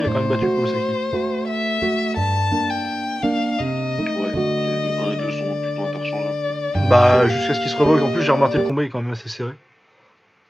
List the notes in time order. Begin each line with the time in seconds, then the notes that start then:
0.06 A2 C5
0.42 A3 F#4
1.13 A3 F#4
1.48 E5
1.82 A3 F#4
2.17 G2 A5
2.51 A#3 D4
2.69 G5
3.22 A#3 D4 F5
3.58 C3 D#5
3.99 A3 D#4
4.34 D3 A3 F#4 D#5
5.18 D5
5.96 D5
6.74 G2 G5
7.13 A#3 G4
7.29 F5
7.83 A#3 G4 D#5
8.19 D5
8.57 A#3 G4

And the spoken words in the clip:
il a quand même battu Kawasaki. Ouais, donc les, les 1 et 2 sont plutôt interchangeables quoi. Bah, jusqu'à ce qu'il se reboxe. En plus, j'ai remarqué le combat, il est quand même assez serré.